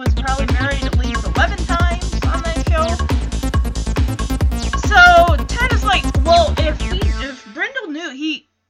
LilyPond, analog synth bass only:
\new Staff \with { instrumentName = "Analog synth bass" } { \clef bass \time 4/4 \key a \phrygian \tempo 4 = 138 r16 a,,16 a,,16 a,,16 r16 a,16 a,,16 a,,16 r16 bes,,16 bes,,16 bes,,16 r16 bes,,16 bes,,16 bes,,16 | r16 a,,16 a,,16 a,,16 r16 a,,16 a,,16 a,,16 r16 d,16 d,16 d,16 r16 a,,16 a,,16 a,,16 | r16 a,,16 a,,16 a,,16 r16 a,16 a,,16 a,,16 r16 bes,,16 bes,,16 bes,,16 r16 bes,,16 bes,,16 bes,,16 | r16 a,,16 a,,16 a,,16 r16 a,,16 a,,16 a,,16 r16 d,16 d,16 d,16 r16 a,,16 a,,16 a,,16 |
a,,8 r2. r8 | }